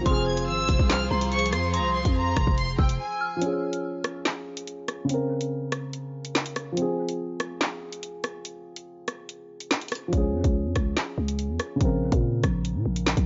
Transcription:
0.01 F3
0.06 F1 F3 C4 F4 G#4 C5 C6 F6, kick, closed hi-hat
0.10 G#4
0.27 G#6
0.37 closed hi-hat
0.48 G#1 E6
0.69 F1, kick, closed hi-hat
0.79 C2, kick
0.90 F6, snare, clap, closed hi-hat
1.11 C2 A#5 C6
1.21 closed hi-hat
1.32 C#6, closed hi-hat
1.39 closed hi-hat
1.46 closed hi-hat
1.53 F2 C6, cross-stick, closed hi-hat
1.74 A#5 C6, closed hi-hat
1.79 C2
1.95 C6
2.05 F2, kick, closed hi-hat
2.16 A#5
2.36 F1, kick, cross-stick, closed hi-hat
2.47 F1, kick
2.58 C6, closed hi-hat
2.78 F1 G5 E6, kick
2.89 closed hi-hat
3.00 G#5
3.21 F6
3.37 F3
3.41 C#4, closed hi-hat
3.46 G#4
3.73 closed hi-hat
4.04 cross-stick, closed hi-hat
4.25 snare, clap, closed hi-hat
4.57 closed hi-hat
4.67 closed hi-hat
4.88 cross-stick, closed hi-hat
5.05 C#3
5.09 C4, closed hi-hat
5.14 A#4
5.41 closed hi-hat
5.72 cross-stick, closed hi-hat
5.93 closed hi-hat
6.25 closed hi-hat
6.35 snare, clap
6.46 closed hi-hat
6.56 cross-stick, closed hi-hat
6.72 F3
6.77 C4, closed hi-hat
6.82 G#4
7.09 closed hi-hat
7.40 cross-stick, closed hi-hat
7.61 snare, clap, closed hi-hat
7.93 closed hi-hat
8.03 closed hi-hat
8.24 cross-stick, closed hi-hat
8.45 closed hi-hat
8.76 closed hi-hat
9.08 cross-stick, closed hi-hat
9.29 closed hi-hat
9.60 closed hi-hat
9.71 snare, clap
9.81 closed hi-hat
9.88 cross-stick, closed hi-hat, open hi-hat
9.95 closed hi-hat
10.08 F3
10.13 C#2 C#4, kick, closed hi-hat
10.17 G#4
10.34 F2
10.44 C#2, kick, closed hi-hat
10.65 F2
10.76 C#2, kick, cross-stick, closed hi-hat
10.97 snare, clap, closed hi-hat
11.18 C#2
11.28 closed hi-hat
11.39 closed hi-hat
11.49 E2
11.60 cross-stick, closed hi-hat
11.76 C#3
11.80 A#1 C4, kick, closed hi-hat
11.85 A#4
12.12 A#2, kick, closed hi-hat
12.44 A#1, kick, cross-stick, closed hi-hat
12.65 closed hi-hat
12.75 A#2
12.86 A#1
12.96 closed hi-hat
13.07 snare, clap
13.17 A#1, kick, closed hi-hat

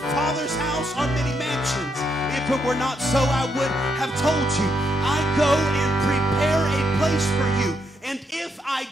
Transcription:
0.01 D2 D3 D4 B4
0.48 A1 A2 E4
0.72 F#4
0.96 B1 B2 G4 E5
1.20 B4
1.44 C2 C3 A4
1.70 G4
1.94 D2 D3 F#4 D5
2.46 E4
2.98 B1 B2 D4 F#5
3.27 E4
3.53 C2 C3 F#4
3.81 G4
4.09 G1 G2 G3 B3 B4 G5

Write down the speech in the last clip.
Father's house are many mansions. If it were not so, I would have told you. I go and prepare a place for you. And if I